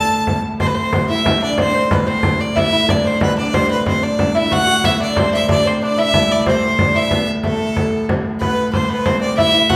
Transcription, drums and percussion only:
0.27 frame drum
0.60 frame drum
0.76 frame drum
0.93 frame drum
1.26 frame drum
1.58 frame drum
1.74 frame drum
1.91 frame drum
2.23 frame drum
2.57 frame drum
2.73 frame drum
2.89 frame drum
3.21 frame drum
3.54 frame drum
3.86 frame drum
4.19 frame drum
4.36 frame drum
4.52 frame drum
4.68 frame drum
4.84 frame drum
5.17 frame drum
5.49 frame drum
5.65 frame drum
6.14 frame drum
6.46 frame drum
6.63 frame drum
6.79 frame drum
7.11 frame drum
7.43 frame drum
7.77 frame drum
8.09 frame drum
8.41 frame drum
8.58 frame drum
8.73 frame drum
8.90 frame drum
9.06 frame drum
9.39 frame drum
9.54 frame drum
9.70 frame drum

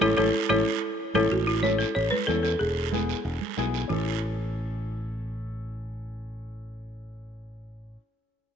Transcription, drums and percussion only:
0.01 high conga, long guiro
0.18 high conga, long guiro
0.50 high conga, long guiro
1.14 high conga, long guiro
1.31 long guiro
1.63 high conga, short guiro
1.80 short guiro
1.96 long guiro
2.12 high conga
2.28 high conga, short guiro
2.45 short guiro
2.61 long guiro
2.93 high conga, short guiro
3.09 short guiro
3.26 long guiro
3.41 high conga
3.58 high conga, short guiro
3.74 short guiro
3.90 low conga, long guiro

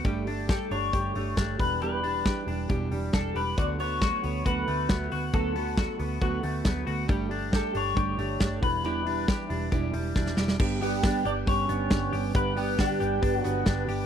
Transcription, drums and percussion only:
0.05 kick, closed hi-hat
0.27 open hi-hat
0.49 kick, snare, closed hi-hat
0.71 open hi-hat
0.93 kick, closed hi-hat
1.15 open hi-hat
1.37 kick, snare, closed hi-hat
1.59 kick, open hi-hat
1.82 closed hi-hat
2.04 open hi-hat
2.26 kick, snare, closed hi-hat
2.48 open hi-hat
2.70 kick, closed hi-hat
2.92 open hi-hat
3.13 kick, snare, closed hi-hat
3.36 open hi-hat
3.58 kick, closed hi-hat
3.80 open hi-hat
4.01 kick, snare, closed hi-hat
4.24 open hi-hat
4.46 kick, closed hi-hat
4.68 open hi-hat
4.89 kick, snare, closed hi-hat
5.12 open hi-hat
5.33 kick, closed hi-hat
5.56 open hi-hat
5.77 kick, snare, closed hi-hat
5.99 open hi-hat
6.21 kick, closed hi-hat
6.43 open hi-hat
6.65 kick, snare, closed hi-hat
6.87 open hi-hat
7.09 kick, closed hi-hat
7.31 open hi-hat
7.53 kick, snare, closed hi-hat
7.75 open hi-hat
7.97 kick, closed hi-hat
8.19 open hi-hat
8.40 kick, snare, closed hi-hat
8.63 kick, open hi-hat
8.85 closed hi-hat
9.07 open hi-hat
9.28 kick, snare, closed hi-hat
9.50 open hi-hat
9.72 kick, closed hi-hat
9.94 open hi-hat
10.15 kick, snare
10.26 snare
10.37 snare
10.48 snare
10.60 kick, crash
10.82 hi-hat pedal, open hi-hat
11.03 kick, snare, hi-hat pedal, open hi-hat
11.25 hi-hat pedal, open hi-hat
11.47 kick, hi-hat pedal, open hi-hat
11.69 hi-hat pedal, open hi-hat
11.91 kick, snare, hi-hat pedal, open hi-hat
12.13 hi-hat pedal, open hi-hat
12.35 kick, hi-hat pedal, open hi-hat
12.57 hi-hat pedal, open hi-hat
12.79 kick, snare, hi-hat pedal, open hi-hat
13.00 hi-hat pedal, open hi-hat
13.22 kick, hi-hat pedal, open hi-hat
13.44 hi-hat pedal, open hi-hat
13.66 kick, snare, hi-hat pedal, open hi-hat
13.88 hi-hat pedal, open hi-hat

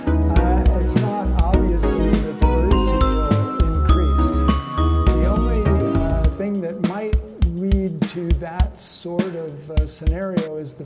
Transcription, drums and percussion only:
0.07 closed hi-hat
0.22 closed hi-hat
0.36 kick, closed hi-hat
0.51 closed hi-hat
0.66 kick, closed hi-hat
0.81 closed hi-hat
0.96 snare, clap
1.09 closed hi-hat
1.24 open hi-hat
1.39 kick, closed hi-hat
1.54 kick, closed hi-hat
1.68 closed hi-hat
1.83 closed hi-hat
1.98 closed hi-hat
2.13 snare, clap
2.27 closed hi-hat
2.42 kick, closed hi-hat
2.57 closed hi-hat
2.71 kick, closed hi-hat
2.86 closed hi-hat
3.00 kick, closed hi-hat
3.16 closed hi-hat
3.31 snare, clap
3.45 closed hi-hat
3.60 kick, open hi-hat
3.74 closed hi-hat
3.89 kick, closed hi-hat
4.04 closed hi-hat
4.19 closed hi-hat
4.33 closed hi-hat
4.49 snare, clap
4.63 closed hi-hat
4.78 closed hi-hat
4.92 closed hi-hat
5.07 kick, snare
5.22 snare
5.36 high tom
5.65 mid tom
5.80 mid tom
5.95 floor tom
6.10 floor tom
6.24 kick, closed hi-hat
6.40 closed hi-hat
6.55 closed hi-hat
6.69 closed hi-hat
6.84 snare, clap
6.98 closed hi-hat
7.13 kick, closed hi-hat
7.28 closed hi-hat
7.42 kick, closed hi-hat
7.57 closed hi-hat
7.71 kick, closed hi-hat
7.87 closed hi-hat
8.02 snare, clap
8.16 closed hi-hat
8.30 kick, closed hi-hat
8.45 closed hi-hat
8.60 kick, closed hi-hat
8.75 closed hi-hat
8.90 closed hi-hat
9.03 closed hi-hat
9.19 snare, clap
9.33 closed hi-hat
9.48 closed hi-hat
9.63 closed hi-hat
9.77 kick, closed hi-hat
9.92 closed hi-hat
10.06 kick, closed hi-hat
10.22 closed hi-hat
10.37 snare, clap

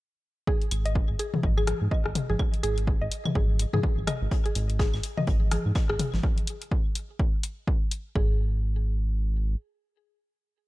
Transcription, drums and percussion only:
0.47 kick
0.62 open hi-hat
0.71 open hi-hat, claves
0.86 open hi-hat
0.95 kick
1.19 open hi-hat
1.34 mid tom, high conga
1.43 kick
1.58 claves
1.67 cross-stick, open hi-hat, high conga
1.91 kick
2.06 cross-stick
2.15 open hi-hat, mid tom
2.30 high conga
2.39 kick, claves
2.54 open hi-hat
2.63 open hi-hat
2.78 open hi-hat
2.87 kick
3.12 open hi-hat
3.25 mid tom, high conga, claves
3.35 kick
3.59 open hi-hat
3.73 mid tom, high conga
3.83 kick
4.07 cross-stick, open hi-hat, mid tom, claves
4.31 kick, closed hi-hat
4.46 open hi-hat
4.55 closed hi-hat, open hi-hat
4.70 open hi-hat
4.79 kick, snare, closed hi-hat
4.94 snare, claves
5.03 closed hi-hat, open hi-hat
5.18 mid tom, high conga
5.27 kick, closed hi-hat
5.51 cross-stick, closed hi-hat, open hi-hat, high conga
5.75 kick, snare, closed hi-hat, claves
5.90 cross-stick
5.99 closed hi-hat, open hi-hat, mid tom
6.14 snare, high conga
6.23 kick
6.38 open hi-hat
6.47 open hi-hat
6.62 open hi-hat
6.71 kick
6.95 open hi-hat
7.19 kick
7.43 open hi-hat
7.67 kick
7.91 open hi-hat
8.15 kick

